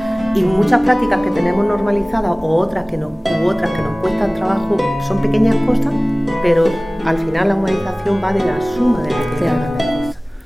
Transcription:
Already playing: A3 C4 E5
0.18 A3 C4
0.40 E3
0.63 G#3 D4
0.86 G#3 B4
1.12 G#3 D4
1.32 A2 A3 C4 A4
3.25 A2 E5
3.66 E3 C#5
4.04 A3 E4
4.45 A3
4.78 C#3 B4
5.17 C#4
5.51 A3 E4 A4
5.91 A3
6.27 E3 B4
6.65 G#3 A4
6.99 G#3 E4
7.34 E4
7.67 G#2 G#4
8.06 G#3
8.39 B3 E4 F#4
8.75 B3
9.10 B2 G#4
9.47 B3
9.79 D4 E4 E5

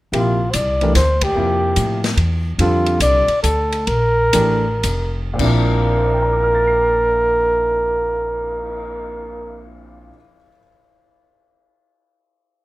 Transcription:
0.12 A#1 C3 F3 A#3 E4 G4, ride
0.18 F4
0.51 C2 C5 D5, hi-hat pedal, ride
0.81 E3 A3 D4 G4 A#4, ride
0.95 D2 C5, snare, hi-hat pedal, ride
1.21 G4, kick, ride
1.35 F2 C3 F3 A#3 E4 G4
1.76 A2, hi-hat pedal, ride
2.04 snare, ride
2.17 E2, ride
2.58 F2 D3 G3 C4 F4 A4, ride
2.86 ride
3.00 C2 D5, hi-hat pedal, ride
3.28 muted upright bass stroke, ride
3.43 D2 A4, hi-hat pedal, ride
3.72 ride
3.87 A#1 A#4, ride
4.33 A1 E3 A3 D4 G4 A#4, hi-hat pedal, ride
4.83 F1, hi-hat pedal, ride
5.34 A#2 F3
5.39 A#1 C4 D4 A#4, kick, crash
5.43 E4 A#4
5.77 cymbal swell
5.97 C5
6.05 E5
6.13 G5
6.22 A#5
6.32 D6
6.43 F6
6.55 A6
6.67 C7

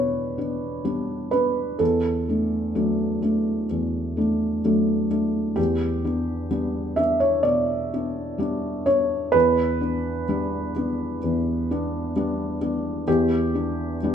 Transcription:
Already playing: B2 G3 B3 D4 B4 C#5 D5
0.38 B3 D4
0.85 G3 B3 D4
1.31 B3 D4 B4
1.79 E2 A4
2.28 A3 D4
2.75 F#3 A3 D4
3.22 A3 D4
3.71 E2
4.17 A3 D4
4.64 F#3 A3 D4
5.11 A3 D4
5.56 E2 G4
6.04 B3 D4
6.51 G3 B3 D4
6.96 B3 D4 E5
7.20 C#5
7.43 B2 D5
7.93 B3 D4
8.38 G3 B3 D4
8.86 B3 D4 C#5
9.32 E2 B4
9.81 B3 D4
10.29 G3 B3 D4
10.76 B3 D4
11.24 E2
11.71 B3 D4
12.16 G3 B3 D4
12.61 B3 D4
13.08 E2 G4
13.55 B3 D4
14.03 G3 B3 D4

